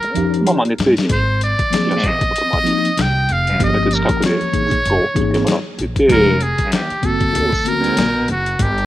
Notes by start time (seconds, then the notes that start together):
Already playing: A#4
0.03 muted upright bass stroke, closed hi-hat
0.14 F2 F3 C#4 D#4 G4, closed hi-hat
0.34 closed hi-hat
0.47 closed hi-hat
0.65 closed hi-hat
0.78 G2, snare, closed hi-hat
0.97 snare, closed hi-hat
1.09 G#1 C5, kick, closed hi-hat
1.41 D5, closed hi-hat
1.59 kick, closed hi-hat
1.70 F3 A#3 C4 G#4, snare, closed hi-hat
1.91 muted upright bass stroke, closed hi-hat
2.04 A#1 D#5, kick, closed hi-hat
2.21 kick, closed hi-hat
2.36 closed hi-hat
2.53 kick
2.64 F3 A#3 C4 D#4, closed hi-hat
2.85 closed hi-hat
2.97 C2 G5, snare, closed hi-hat
3.29 F1 F5, closed hi-hat
3.47 closed hi-hat
3.58 G1 F3 A#3 C#4 G4, kick, closed hi-hat
3.64 D#5
3.91 A#4, closed hi-hat
4.09 kick, closed hi-hat
4.22 C#5, snare, closed hi-hat
4.41 muted upright bass stroke, closed hi-hat
4.51 A#1 E3 A#3 D#4 G#4, kick, closed hi-hat
4.71 kick, closed hi-hat
4.85 F#1, closed hi-hat
5.04 muted upright bass stroke
5.14 G#1 E3 A#3 D#4 G#4, kick, closed hi-hat
5.34 snare, closed hi-hat
5.47 snare, closed hi-hat
5.79 A#1, closed hi-hat
5.96 kick, closed hi-hat
6.08 F1 F3 G#3 D#4 G4, kick, closed hi-hat
6.12 A#4
6.41 G#4, closed hi-hat
6.58 kick, closed hi-hat
6.72 G4, snare, closed hi-hat
6.90 muted upright bass stroke, closed hi-hat
7.02 G1 D3 A#3 C4 F#4 A4, kick, closed hi-hat
7.21 kick, closed hi-hat
7.35 D2, closed hi-hat
7.53 kick
7.64 D3 A#3 C4 F#4, closed hi-hat
7.68 A#4
7.84 closed hi-hat
7.97 A#1, snare, closed hi-hat
8.28 F#1 F#4, closed hi-hat
8.46 closed hi-hat
8.59 G1 G4, kick, closed hi-hat
8.78 closed hi-hat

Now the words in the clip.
まあまあネットエイジにいらっしゃったこともあり、うん。割と近くでずっと見てもらってて、うん。そうですね。